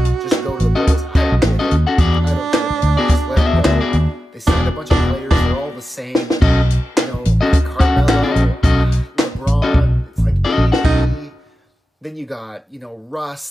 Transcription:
0.00 0.12 B1 loud
0.00 1.66 F#4 medium
0.05 closed hi-hat medium
0.32 snare loud
0.32 clap medium
0.32 closed hi-hat medium
0.48 muted fingered electric bass stroke soft
0.60 0.73 A1 loud
0.60 closed hi-hat medium
0.76 0.91 C#4 medium
0.76 0.91 F#4 medium
0.76 0.91 A4 medium
0.76 0.91 D#5 medium
0.87 kick medium
0.87 closed hi-hat loud
1.15 1.33 C#4 medium
1.15 1.34 F#4 medium
1.15 1.34 A4 medium
1.15 1.34 D#5 loud
1.15 muted fingered electric bass stroke soft
1.15 kick loud
1.15 closed hi-hat medium
1.32 1.41 B1 medium
1.42 1.56 A1 medium
1.42 snare loud
1.42 clap medium
1.42 closed hi-hat medium
1.59 1.75 C#4 medium
1.59 1.75 F#4 medium
1.59 1.75 A4 medium
1.59 1.74 D#5 medium
1.71 1.84 D#2 medium
1.71 closed hi-hat medium
1.87 1.98 C#4 medium
1.87 1.98 F#4 medium
1.87 1.98 A4 medium
1.87 1.98 F#5 medium
1.98 2.34 E2 loud
1.98 2.17 B3 medium
1.98 4.16 D4 loud
1.98 2.17 F#4 loud
1.98 2.17 G#4 medium
1.98 2.18 D5 loud
1.98 kick medium
1.98 closed hi-hat medium
2.27 closed hi-hat medium
2.54 snare medium
2.54 clap medium
2.54 closed hi-hat medium
2.70 muted fingered electric bass stroke soft
2.82 2.95 D2 medium
2.82 closed hi-hat medium
2.97 3.14 B3 medium
2.97 3.13 F#4 medium
2.97 3.13 G#4 medium
2.97 3.13 D5 medium
3.09 kick medium
3.09 closed hi-hat loud
3.37 3.58 B3 medium
3.37 3.58 F#4 medium
3.37 3.59 G#4 medium
3.37 3.59 E5 loud
3.37 muted fingered electric bass stroke soft
3.37 kick loud
3.37 closed hi-hat medium
3.54 3.63 E2 medium
3.64 3.78 D2 medium
3.64 3.79 B3 medium
3.64 3.80 F#4 medium
3.64 3.80 G#4 medium
3.64 3.80 E5 medium
3.64 snare loud
3.64 clap medium
3.64 closed hi-hat medium
3.81 3.97 B3 medium
3.81 3.97 F#4 medium
3.81 3.96 G#4 medium
3.81 3.96 D5 medium
3.93 4.06 D#2 loud
3.93 closed hi-hat medium
4.47 4.67 E1 loud
4.47 4.67 B3 medium
4.47 4.62 D4 loud
4.47 4.68 F#4 loud
4.47 4.68 G#4 medium
4.47 4.68 D5 medium
4.47 kick loud
4.47 snare loud
4.47 crash medium
4.90 5.10 E1 medium
4.90 5.10 B3 loud
4.90 5.05 D4 loud
4.90 5.10 F#4 loud
4.90 5.10 G#4 medium
4.90 5.09 D5 loud
4.90 kick loud
4.90 snare loud
5.31 5.51 E1 medium
5.31 5.51 B3 medium
5.31 5.45 D4 loud
5.31 5.51 F#4 loud
5.31 5.51 G#4 medium
5.31 5.50 D5 medium
5.31 kick loud
5.31 snare loud
5.31 crash medium
6.15 snare loud
6.30 snare medium
6.42 6.77 B1 loud
6.42 6.60 C#4 medium
6.42 6.60 F#4 medium
6.42 6.60 A4 medium
6.42 6.61 D#5 loud
6.42 kick loud
6.42 crash medium
6.70 closed hi-hat medium
6.97 snare medium
6.97 clap medium
6.97 closed hi-hat medium
7.14 muted fingered electric bass stroke soft
7.25 7.38 A1 loud
7.25 closed hi-hat medium
7.41 7.57 C#4 medium
7.41 7.57 F#4 medium
7.41 7.57 A4 medium
7.41 7.56 D#5 medium
7.53 kick loud
7.53 closed hi-hat loud
7.79 7.98 C#4 medium
7.79 7.98 F#4 medium
7.79 7.99 A4 medium
7.79 7.99 F#5 loud
7.79 muted fingered electric bass stroke soft
7.79 kick loud
7.79 closed hi-hat medium
7.97 8.08 B1 medium
8.08 8.21 A1 medium
8.08 8.23 C#4 medium
8.08 8.23 F#4 medium
8.08 8.23 A4 medium
8.08 8.23 F#5 medium
8.08 snare loud
8.08 clap medium
8.08 closed hi-hat medium
8.23 8.44 C#4 medium
8.23 8.43 F#4 medium
8.23 8.43 A4 medium
8.23 8.43 D#5 medium
8.36 8.48 A#1 loud
8.36 closed hi-hat medium
8.63 8.99 B1 loud
8.63 8.81 C#4 medium
8.63 8.82 F#4 medium
8.63 8.82 A4 medium
8.63 8.82 D#5 medium
8.63 kick loud
8.63 closed hi-hat medium
8.92 closed hi-hat medium
9.19 snare medium
9.19 clap medium
9.19 closed hi-hat medium
9.35 muted fingered electric bass stroke soft
9.47 9.59 A1 loud
9.47 closed hi-hat medium
9.62 9.78 C#4 medium
9.62 9.78 F#4 medium
9.62 9.78 A4 medium
9.62 9.78 D#5 medium
9.74 9.97 B1 loud
9.74 kick medium
10.18 10.28 A1 medium
10.30 10.43 F#1 medium
10.45 10.65 C#4 medium
10.45 10.65 F#4 medium
10.45 10.64 A4 medium
10.45 10.64 D#5 medium
10.58 10.70 A#1 medium
10.72 10.83 C#4 soft
10.72 10.84 F#4 medium
10.72 10.84 A4 medium
10.72 10.84 F#5 medium
10.72 snare medium
10.84 11.10 B1 loud
10.84 11.02 C#4 medium
10.84 11.04 D#4 medium
10.84 11.03 F#4 medium
10.84 11.03 A4 medium
10.84 11.03 D#5 medium
10.84 kick loud
10.84 crash medium

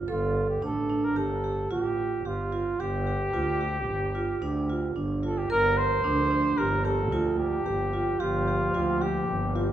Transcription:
0.07 0.55 G1 loud
0.07 0.47 F4 medium
0.07 0.55 A4 medium
0.49 0.62 G4 medium
0.62 1.18 A1 medium
0.62 0.86 D4 medium
0.62 1.05 A4 medium
0.89 1.13 D4 medium
1.04 1.19 A#4 medium
1.16 1.64 G1 medium
1.16 1.40 G4 medium
1.16 1.71 A4 medium
1.44 1.68 G4 medium
1.70 2.18 A1 medium
1.70 2.18 F4 medium
1.70 2.28 G4 medium
2.25 2.72 G1 medium
2.25 2.81 F4 medium
2.25 2.49 G4 medium
2.52 2.76 F4 medium
2.79 3.27 G1 medium
2.79 4.96 G4 medium
2.79 3.03 G4 medium
3.07 3.30 G4 medium
3.33 3.89 D2 medium
3.33 3.57 F4 medium
3.61 4.08 G4 medium
3.87 4.35 G1 medium
4.15 4.39 F4 medium
4.41 4.89 D2 medium
4.41 4.66 D4 medium
4.69 4.93 F4 medium
4.95 5.43 G1 medium
4.95 5.20 D4 medium
5.23 5.47 F4 medium
5.23 5.39 A4 medium
5.38 5.50 G4 medium
5.49 5.97 G1 medium
5.49 9.73 F3 medium
5.49 9.73 A#3 medium
5.49 9.73 G4 medium
5.49 5.97 A#4 medium
5.49 5.79 A#4 loud
5.77 6.59 C5 loud
6.03 6.51 D2 medium
6.03 6.28 D4 medium
6.31 6.55 D4 medium
6.58 7.13 G1 medium
6.58 6.82 G4 medium
6.58 6.86 A#4 medium
6.84 7.09 G4 medium
6.84 7.38 A4 medium
7.12 7.59 D2 medium
7.12 7.60 F4 medium
7.38 8.21 G4 medium
7.65 8.13 G1 medium
7.65 7.90 G4 medium
7.93 8.17 F4 medium
8.19 8.68 G1 medium
8.19 9.03 F4 medium
8.19 8.44 G4 medium
8.48 8.71 G4 medium
8.74 9.22 D2 medium
8.74 8.98 F4 medium
9.01 9.49 G4 medium
9.01 9.56 G4 medium
9.28 9.73 G1 medium
9.55 9.68 F4 medium
9.55 9.73 F4 medium

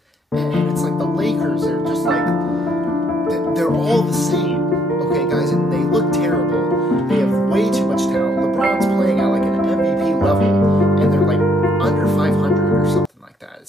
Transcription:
0.32 1.98 D3 soft
0.54 0.89 F3 soft
0.76 1.11 D4 soft
1.00 1.33 E4 soft
1.20 1.53 D4 soft
1.41 1.74 E4 soft
1.62 1.95 A4 soft
1.85 2.17 E4 soft
2.05 2.37 D4 soft
2.05 3.66 F5 soft
2.05 3.67 E6 soft
2.11 3.69 A6 soft
2.26 2.58 F3 soft
2.47 2.79 D4 soft
2.67 2.99 E4 soft
2.87 3.19 D4 soft
3.09 3.40 E4 soft
3.26 3.60 A4 soft
3.47 3.68 E4 soft
3.69 5.29 D3 soft
3.92 4.24 F3 soft
4.13 4.45 D4 soft
4.32 4.65 F4 soft
4.53 4.85 D4 soft
4.71 5.04 F4 soft
4.89 5.23 A#4 soft
5.10 5.44 F4 soft
5.32 6.89 D3 soft
5.51 5.84 F3 soft
5.73 6.05 D4 soft
5.92 6.24 F4 soft
6.11 6.44 D4 soft
6.32 6.65 F4 soft
6.51 6.84 A#4 soft
6.71 6.92 F4 soft
6.90 8.52 C3 soft
7.10 7.43 G3 soft
7.32 7.64 C4 soft
7.51 7.85 E4 soft
7.73 8.06 C4 soft
7.93 8.27 E4 soft
8.14 8.48 C5 soft
8.37 8.70 E4 soft
8.58 8.91 C4 soft
8.58 10.17 G5 soft
8.58 10.18 E6 soft
8.64 10.19 C7 soft
8.80 9.12 G3 soft
8.98 9.31 C4 soft
9.18 9.51 E4 soft
9.40 9.72 C4 soft
9.59 9.91 E4 soft
9.78 10.11 C5 soft
10.01 10.20 E4 soft
10.21 11.80 G2 soft
10.40 10.72 G3 soft
10.61 10.93 D3 soft
10.80 11.13 F4 soft
11.03 11.34 D3 soft
11.20 11.54 F4 soft
11.40 11.74 A#4 soft
11.63 11.97 F4 soft
11.83 12.18 D3 soft
12.03 12.39 G3 soft
12.28 12.63 D3 soft
12.50 12.86 F4 soft
12.71 13.05 D3 soft
12.95 13.05 F4 soft

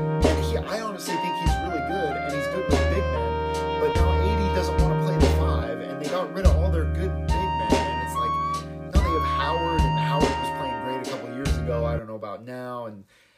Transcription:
0.00 0.19 D#3 medium
0.00 3.92 F3 medium
0.00 3.92 C#4 medium
0.00 3.92 D#4 medium
0.00 3.92 G4 medium
0.00 0.61 A#4 medium
0.21 0.59 D#2 medium
0.21 snare medium
0.21 closed hi-hat medium
1.05 1.51 A#5 medium
1.05 snare soft
1.05 closed hi-hat medium
1.46 2.67 D#2 medium
1.46 1.67 G5 medium
1.46 kick medium
1.46 closed hi-hat medium
1.69 1.87 F5 medium
1.90 2.13 G5 medium
2.12 2.29 F5 medium
2.29 2.56 C#5 medium
2.29 closed hi-hat medium
2.54 2.71 C5 medium
2.69 3.90 D#2 medium
2.69 2.97 C#5 medium
2.69 snare medium
2.69 closed hi-hat medium
2.95 3.18 C5 medium
3.17 5.60 A#4 medium
3.54 closed hi-hat medium
3.95 4.74 D#2 medium
3.95 8.91 F3 medium
3.95 8.91 C#4 medium
3.95 8.91 D#4 medium
3.95 8.91 G4 medium
3.95 kick loud
3.95 closed hi-hat medium
4.78 5.16 D#3 medium
4.78 kick medium
4.78 closed hi-hat medium
5.20 5.58 D#2 medium
5.20 snare medium
5.20 closed hi-hat medium
6.04 snare soft
6.04 closed hi-hat medium
6.45 7.66 D#2 medium
6.45 kick loud
6.45 closed hi-hat medium
7.29 8.11 A#5 medium
7.29 kick medium
7.29 closed hi-hat medium
7.69 8.91 D#2 medium
7.69 snare medium
7.69 closed hi-hat medium
8.16 8.54 C#6 medium
8.54 closed hi-hat medium
8.94 9.74 D#2 medium
8.94 11.99 C#4 medium
8.94 11.99 D#4 medium
8.94 11.99 F4 medium
8.94 11.99 G4 medium
8.94 kick loud
8.94 closed hi-hat medium
9.01 9.43 C#6 medium
9.41 11.02 A#5 medium
9.79 10.17 D#3 medium
9.79 kick medium
9.79 closed hi-hat medium
10.20 10.59 D#2 medium
10.20 snare medium
10.20 closed hi-hat medium
11.04 snare soft
11.04 closed hi-hat medium
11.45 11.99 D#2 medium
11.45 kick medium
11.45 closed hi-hat medium

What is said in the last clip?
and he I honestly think he's really good and he's good with big men, but now AD doesn't want to play the 5 and they got rid of all their good big men and it's like now they have Howard and Howard was playing great a couple years ago. I don't know about now and